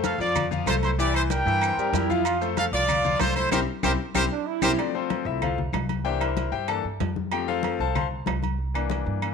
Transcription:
Already playing: F2 A3 A4 C5
0.04 A4 F5, high conga, low timbale, low agogo, maracas
0.18 F2 F3 F4 D5 F5, high conga, maracas
0.35 high conga, low conga, low agogo, claves, maracas
0.51 F3 F4 F5, high conga, low conga, maracas
0.66 C2 A3 F4 A4 C5, high conga, low timbale, low agogo, claves, maracas
0.83 E4 C5, high conga, low agogo, maracas
0.98 E3 E4 G4 D5 E5, high conga, maracas
1.14 E4 C5, high conga, low agogo, claves, maracas
1.30 G3 G4 A#4 G5, high conga, low timbale, low agogo, maracas
1.45 G2 E3 E4 E5, high conga, maracas
1.61 C4, high conga, low agogo, claves, maracas
1.77 G2 G3 G4 A#4, high conga, maracas
1.93 F2 G3 E4 G4 A#4, high conga, low timbale, low agogo, maracas
2.10 F3 F4 F5, high conga, maracas
2.25 F4, low agogo, claves, maracas
2.41 A3 A4 C5, high conga, maracas
2.57 A4 F5, high conga, low timbale, low agogo, maracas
2.72 C2 F3 F4 D5 F5, high conga, maracas
2.89 high conga, low conga, low agogo, claves, maracas
3.05 F3 F4 F5, high conga, low conga, maracas
3.20 C2 A3 F4 A4 C5, high conga, low timbale, low agogo, claves, maracas
3.36 E4 C5, high conga, low agogo, maracas
3.51 C2 C4 E4 G4 A#4 C5, high conga, high timbale, claves, maracas
3.83 C2 C4 E4 G4 A#4 C5, high conga, high timbale, claves, maracas
4.14 C2 C4 E4 G4 A#4 C5, high conga, high timbale, claves, maracas
4.31 D4
4.46 E4
4.62 C2 C4 E4 G4 A#4 C5, high conga, high timbale, claves, maracas
4.78 F3 A3 C4 D4 D5, high conga, low agogo, claves
4.94 C4 F4 A4 C5, high conga
5.10 high conga, low timbale, low agogo
5.25 C2 F3 A3 C4 E4 E5, high conga
5.42 F4 A4 C5 F5, high conga, low conga, low agogo, claves
5.58 high conga, low conga
5.73 C2, high conga, low timbale, low agogo, claves
5.89 high conga, low agogo
6.04 E3 A#3 D4 G4 C5 E5 G5, high conga
6.21 E4 A#4 C5 E5, high conga, low agogo, claves
6.37 high conga, low timbale, low agogo
6.52 G2 G4 C5 E5 G5, high conga
6.68 E3 A#3 D4 A4 A5, high conga, low agogo, claves
6.84 G2, high conga
7.00 F2, high conga, low timbale, low agogo
7.16 high conga
7.32 F3 A3 C4 G4 G5, high conga, low agogo, claves
7.48 F4 A4 C5 F5, high conga
7.63 high conga, low timbale, low agogo
7.79 C2 A4 C5 F5 A5, high conga
7.95 C5 F5 A5 C6, high conga, low conga, low agogo, claves
8.11 high conga
8.26 C2, high conga, low timbale, low agogo, claves
8.43 high conga, low agogo
8.58 high conga
8.74 E3 A#3 D4, high conga, low agogo, claves
8.90 high conga, low timbale, low agogo
9.06 G2, high conga
9.22 E3 A#3 D4, high conga, low agogo, claves

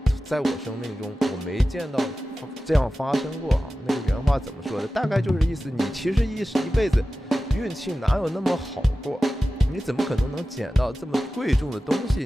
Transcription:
0.06 kick, closed hi-hat
0.26 closed hi-hat
0.45 snare, closed hi-hat
0.65 closed hi-hat
0.84 snare, closed hi-hat
1.03 closed hi-hat
1.21 snare, closed hi-hat
1.41 closed hi-hat
1.60 kick, closed hi-hat
1.80 snare, closed hi-hat
1.98 snare, closed hi-hat
2.17 closed hi-hat
2.37 closed hi-hat
2.56 snare, closed hi-hat
2.75 kick, closed hi-hat
2.94 closed hi-hat
3.14 snare, closed hi-hat
3.32 closed hi-hat
3.51 kick, snare, closed hi-hat
3.70 closed hi-hat
3.89 snare, closed hi-hat
4.08 kick, closed hi-hat
4.27 kick, closed hi-hat
4.47 closed hi-hat
4.66 snare
4.78 snare
5.03 mid tom
5.16 mid tom
5.29 floor tom
5.41 kick, closed hi-hat
5.61 closed hi-hat
5.79 snare, closed hi-hat
5.98 closed hi-hat
6.17 kick, closed hi-hat
6.37 closed hi-hat
6.55 snare, closed hi-hat
6.74 kick, snare, closed hi-hat
6.93 kick, closed hi-hat
7.13 closed hi-hat
7.31 snare, closed hi-hat
7.51 kick, closed hi-hat
7.70 closed hi-hat
7.89 snare, closed hi-hat
8.08 kick, closed hi-hat
8.27 snare, closed hi-hat
8.46 snare, closed hi-hat
8.65 closed hi-hat
8.84 kick, closed hi-hat
9.03 closed hi-hat
9.22 snare, closed hi-hat
9.42 kick, closed hi-hat
9.60 kick, closed hi-hat
9.80 closed hi-hat
9.99 snare, closed hi-hat
10.18 kick, closed hi-hat
10.37 closed hi-hat
10.57 closed hi-hat
10.76 kick, closed hi-hat
10.95 closed hi-hat
11.14 snare, closed hi-hat
11.34 closed hi-hat
11.53 kick, snare, closed hi-hat
11.72 closed hi-hat
11.91 snare, closed hi-hat
12.10 kick, closed hi-hat

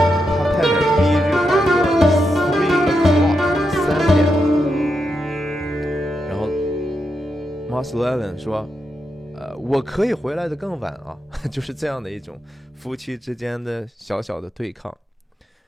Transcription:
Already playing: D2 A2 D3 A4
0.27 D5, tabla tin, tabla ge
0.38 D3
0.45 D5, tabla na
0.54 tabla ke
0.63 A#4, tabla te
0.72 tabla te
0.81 A4, tabla ke
0.89 D3, tabla te
0.97 D5, tabla tin, tabla ge
1.14 D5, tabla na
1.32 F4, tabla na
1.40 D2
1.48 G4, tabla te
1.66 F4, tabla ke
1.83 E4, tabla ke
1.91 A2
2.01 D4, tabla na, tabla ge
2.19 D5
2.35 F4, tabla na
2.43 D3
2.52 G4, tabla te
2.69 F4, tabla ke
2.86 E4, tabla ke
2.93 D3
3.05 D4, tabla na, tabla ge
3.22 D5
3.38 F4, tabla na
3.45 D2
3.55 G4, tabla te
3.73 F4, tabla ke
3.90 E4, tabla ke
3.95 A2 F4
3.99 E4
4.06 A2 D4, tabla na, tabla ge
4.57 D3 C#4
4.72 C4
5.08 D3
5.59 D2

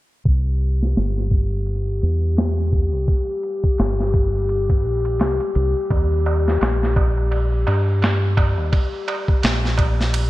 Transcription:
0.25 C2 G4, kick, ride
0.61 ride
0.83 snare
0.96 G1, snare, ride
1.18 snare
1.31 kick, ride
1.66 ride
2.02 E2, ride
2.37 snare, ride
2.72 kick, ride
2.94 C2
3.08 kick, ride
3.43 ride
3.64 kick
3.78 G1, snare, ride
4.00 snare
4.14 kick, ride
4.49 ride
4.70 kick, ride
4.85 A#1
5.05 ride
5.19 C2, snare, ride
5.40 ride
5.55 C2, ride
5.90 D#2, kick, ride, darbuka tek
6.12 darbuka tek
6.26 ride, darbuka tek
6.47 snare, darbuka tek
6.61 A#1, snare, ride, darbuka tek
6.81 snare, darbuka tek
6.96 kick, ride, darbuka tek
7.17 darbuka tek
7.31 ride, darbuka tek
7.52 darbuka tek
7.67 G2, ride, darbuka tek
7.87 darbuka tek
8.02 snare, ride, darbuka tek
8.22 darbuka tek
8.37 kick, ride, darbuka tek
8.58 D#2, darbuka tek
8.72 kick, ride, darbuka tek
8.93 darbuka tek
9.08 ride, darbuka tek
9.28 kick, darbuka tek
9.43 A#1, snare, ride, darbuka tek
9.64 snare, darbuka tek
9.78 kick, ride, darbuka tek
9.99 snare, darbuka tek
10.13 ride, darbuka tek

